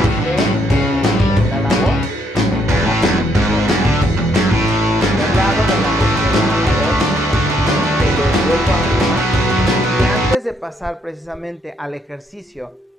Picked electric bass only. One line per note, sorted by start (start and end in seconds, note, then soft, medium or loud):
0.04 0.19 A1 loud
0.20 0.36 D2 medium
0.37 0.52 A1 loud
0.53 0.69 A1 medium
0.70 1.01 C#2 medium
1.03 1.18 A1 loud
1.20 1.35 G2 loud
1.37 1.51 A1 medium
1.52 1.67 A1 medium
1.68 1.84 B1 loud
1.86 2.01 C#2 loud
2.35 2.51 A1 medium
2.51 2.67 A1 medium
2.69 2.84 E1 loud
2.85 3.00 A1 medium
3.01 3.17 E1 loud
3.17 3.33 E1 medium
3.35 3.66 G#1 medium
3.68 3.83 E1 medium
3.85 4.00 D2 loud
4.01 4.17 E1 medium
4.17 4.33 E1 medium
4.34 4.50 F#1 loud
4.51 4.97 A1 loud
5.01 5.16 G#1 loud
5.17 5.33 E1 medium
5.34 5.49 A1 medium
5.51 5.66 A1 medium
5.67 5.82 A1 medium
5.84 5.98 A1 medium
6.01 6.15 A1 medium
6.17 6.32 A1 medium
6.33 6.67 A1 medium
6.67 6.82 D2 medium
6.83 6.98 A2 medium
7.00 7.15 D2 medium
7.16 7.31 D2 medium
7.33 7.48 D2 medium
7.49 7.64 D2 medium
7.65 7.81 D2 loud
7.82 7.98 D#2 medium
8.00 8.15 E1 loud
8.16 8.31 E1 medium
8.33 8.48 E1 medium
8.50 8.65 E1 medium
8.66 8.81 E1 medium
8.84 8.98 E1 medium
9.00 9.15 E1 medium
9.16 9.31 B1 medium
9.33 9.48 B1 loud
9.50 9.65 F#2 medium
9.66 9.81 B1 medium
9.83 9.98 B1 medium
10.00 10.14 B1 medium
10.16 10.31 B1 medium